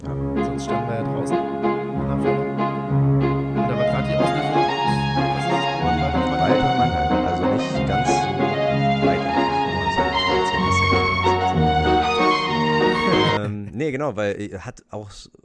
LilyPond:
<<
  \new Staff \with { instrumentName = "Violin section" } { \time 3/4 \key des \major \tempo 4 = 187 r4 aes'4 aes'4 | r4 aes'4 aes'4 | r4 aes'4 aes'4 | r4 aes'4 aes'8 ees''8 |
f''8 ees''8 f''8 ges''8 aes''8 bes''8 | aes''4. f''8 bes''8 aes''8 | ges''8 f''8 ges''2~ | ges''2 r8 ees''8 |
f''8 ges''8 aes''8 ges''8 f''8 ees''8 | f''4. aes''8 bes''8 aes''8 | bes''4. c'''8 bes''4 | des'''2 bes''8 ges''8 |
\key ees \dorian ges''4. ees'''8 des'''8 c'''8 | bes''4. des'''8 c'''8 bes''8 | }
  \new Staff \with { instrumentName = "Harp" } { \time 3/4 \key des \major des8 des'8 aes8 f'8 aes'8 aes8 | des8 des'8 aes8 f'8 aes'8 aes8 | des8 des'8 aes8 f'8 aes'8 aes8 | des8 des'8 aes8 f'8 aes'8 aes8 |
des8 des'8 aes'8 des''8 f''8 des''8 | des8 des'8 aes'8 des''8 f''8 des''8 | ees8 c'8 c''8 ges'8 ges''8 c''8 | ees8 c'8 c''8 ges'8 ges''8 c''8 |
des8 aes8 des''8 aes'8 aes''8 aes'8 | des8 aes8 des''8 aes'8 aes''8 aes'8 | ges,8 bes8 des''8 bes'8 ges''8 bes'8 | ges,8 bes8 des''8 bes'8 ges''8 bes'8 |
\key ees \dorian ees8 bes8 ees''8 bes'8 ges''8 bes'8 | ees8 bes8 ees''8 bes'8 ges''8 bes'8 | }
  \new Staff \with { instrumentName = "Violin section" } { \time 3/4 \key des \major r4 f'4 f'4 | r4 f'4 f'4 | r4 f'4 f'4 | r4 f'4 f'4 |
r4 <f' aes'>4 <f' aes'>4 | r4 <f' aes'>4 <f' aes'>4 | r4 <ees' c''>4 <ees' c''>4 | r4 <ees' c''>4 <ees' c''>4 |
r4 <f' aes'>4 <f' aes'>4 | r4 <f' aes'>4 <f' aes'>4 | r4 <ges' bes'>4 <ges' bes'>4 | r4 <ges' bes'>4 <ges' bes'>4 |
\key ees \dorian r4 <ges' bes'>4 <ges' bes'>4 | r4 <ges' bes'>4 <ges' bes'>4 | }
  \new Staff \with { instrumentName = "Viola section" } { \clef bass \time 3/4 \key des \major r4 aes4 aes4 | r4 aes4 aes4 | r4 aes4 aes4 | r4 aes4 aes4 |
r4 <f des'>4 <f des'>4 | r4 <f des'>4 <f des'>4 | r4 <ges c'>4 <ges c'>4 | r4 <ges c'>4 <ges c'>4 |
r4 <aes des'>4 <aes des'>4 | r4 <aes des'>4 <aes des'>4 | r4 <ges des'>4 <ges des'>4 | r4 <ges des'>4 <ges des'>4 |
\key ees \dorian r4 <ges ees'>4 <ges ees'>4 | r4 <ges ees'>4 <ges ees'>4 | }
  \new Staff \with { instrumentName = "Cello section" } { \clef bass \time 3/4 \key des \major des4 r2 | des4 r2 | des4 r2 | des4 r2 |
des,4 r2 | des,4 r2 | ees,4 r2 | ees,4 r2 |
des,4 r2 | des,4 r2 | ges,4 r2 | ges,4 r2 |
\key ees \dorian ees,4 r2 | ees,4 r2 | }
  \new Staff \with { instrumentName = "Double bass section" } { \clef bass \time 3/4 \key des \major des,4 r2 | des,4 r2 | des,4 r2 | des,4 r2 |
des,4 r2 | des,4 r2 | ees,4 r2 | ees,4 r2 |
des,4 r2 | des,4 r2 | ges,,4 r2 | ges,,4 r2 |
\key ees \dorian ees,4 r2 | ees,4 r2 | }
>>